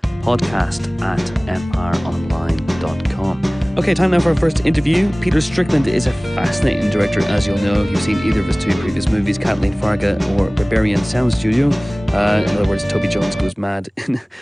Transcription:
<<
  \new Staff \with { instrumentName = "Lead electric guitar" } { \time 4/4 \key g \minor \tempo 4 = 159 r1 | r1 | r1 | r1 |
g'8 bes'8 d''8 d''2~ d''8 | c''8 bes'8 a'4 a'4. r8 | r1 | r1 |
g'8 bes'8 d''8 d''2~ d''8 | }
  \new Staff \with { instrumentName = "Clean electric guitar" } { \time 4/4 \key g \minor f8 f8 bes8 f8 bes8 f8 bes8 a8 | a8 a8 c'8 a8 c'8 a8 c'8 ees'8 | g8 g8 d'8 g8 d'8 g8 d'8 ees'8 | f8 f8 a8 f8 a8 f8 a8 d'8 |
<f d'>8 bes8 f8 d'8 bes8 f8 c'16 d'16 a8 | <a ees'>8 bes16 c'16 a8 ees'8 c'8 a8 ees'8 c'8 | <g ees'>8 d'8 g8 ees'8 d'8 g8 ees'8 d'8 | <f d'>8 a8 f8 d'8 a8 f8 d'8 a8 |
<f d'>8 bes8 f8 d'8 bes8 f8 c'16 d'16 a8 | }
  \new Staff \with { instrumentName = "Picked electric bass" } { \clef bass \time 4/4 \key g \minor g,,8 g,,8 g,,8 g,,8 g,,8 a,,8 g,,8 f,,8~ | f,,8 f,,8 f,,8 f,,8 f,,8 g,,8 f,,8 f,,8 | c,8 c,8 c,8 c,8 c,8 d,8 c,8 c,8 | bes,,8 bes,,8 bes,,8 bes,,8 bes,,8 c,8 bes,,8 bes,,8 |
g,,8 g,,8 g,,8 g,,8 g,,8 a,,8 g,,8 f,,8~ | f,,8 f,,8 f,,8 f,,8 f,,8 g,,8 f,,8 f,,8 | c,8 c,8 c,8 c,8 c,8 d,8 c,8 c,8 | bes,,8 bes,,8 bes,,8 bes,,8 bes,,8 c,8 bes,,8 bes,,8 |
g,,8 g,,8 g,,8 g,,8 g,,8 a,,8 g,,8 f,,8 | }
  \new DrumStaff \with { instrumentName = "Drums" } \drummode { \time 4/4 <hh bd>8 hh8 <hh sn>8 <hh bd>8 hh8 hh8 <hh sn>8 <hh bd>8 | hh8 <hh bd>8 <hh sn>8 hh8 <hh bd>8 <hh bd>8 <hh sn>8 hh8 | <hh bd>8 hh8 <hh sn>8 <hh bd>8 hh8 hh8 <hh sn>8 <hh bd>8 | <hh bd>8 <hh bd>8 <hh sn>8 hh8 <hh bd>8 hh8 <hh sn>8 hh8 |
<hh bd>8 hh8 <hh sn>8 <hh bd>8 hh8 <hh sn>8 <hh sn>8 <hh bd>8 | hh8 <hh bd>8 <hh sn>8 hh8 <hh bd>8 <hh bd sn>8 <hh sn>8 hh8 | <hh bd>8 hh8 <hh sn>8 <hh bd>8 hh8 hh8 <hh sn>8 <hh bd>8 | <hh bd>8 <hh bd>8 <hh sn>8 hh8 <hh bd>8 <hh sn>8 <hh sn>8 hh8 |
<hh bd>8 hh8 <hh sn>8 <hh bd>8 hh8 hh8 <hh sn>8 <hh bd>8 | }
>>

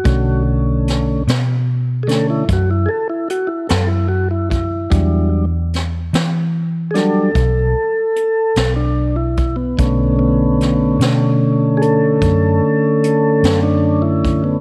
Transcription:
<<
  \new Staff \with { instrumentName = "Tonewheel organ" } { \time 12/8 \key b \minor \tempo 4. = 49 fis'8 r2 <gis' a'>16 e'16 fis'16 e'16 <gis' a'>16 e'16 fis'16 e'16 a'16 e'16 fis'16 e'16 e'8~ | e'8 r2 <gis' a'>2~ <gis' a'>16 d'8 e'8 b16~ | b8 b4 r4 <gis' a'>2~ <gis' a'>16 d'8 e'8 b16 | }
  \new Staff \with { instrumentName = "Tonewheel organ" } { \time 12/8 \key b \minor <d a cis'>4. r4 <d a cis'>8 r2. | <fis g d'>8 r2 <fis g d'>8 r2. | <d a cis'>1. | }
  \new Staff \with { instrumentName = "Fingered electric bass" } { \clef bass \time 12/8 \key b \minor b,,4. b,4. fis,8 r4 fis,4. | e,4. e4. b,,8 r4 b,,4. | b,,4. b,4. fis,8 r4 fis,4. | }
  \new DrumStaff \with { instrumentName = "Drums" } \drummode { \time 12/8 <hh bd>4 <hh sn>8 <hh sn>4 <hh sn>8 <hh bd>4 hh8 <hh sn>4 <hh bd>8 | <hh bd>4 <hh sn>8 <hh sn>4 <hh sn>8 <hh bd>4 hh8 <hh sn>4 <hh bd>8 | <hh bd>4 <hh sn>8 <hh sn>4 hh8 <hh bd>4 hh8 <hh sn>4 <hh bd>8 | }
>>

